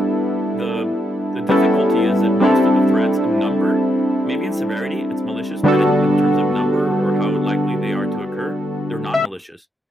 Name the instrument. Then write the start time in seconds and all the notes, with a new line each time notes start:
synth keys
Already playing: G3 B3 D4 E4 A4
1.49 G3 B3 C#4 E4 A4
2.40 G3 C4 D4 E4
2.45 A4
5.63 D3 G3 B3 D4 F#4
5.68 A4
9.14 E5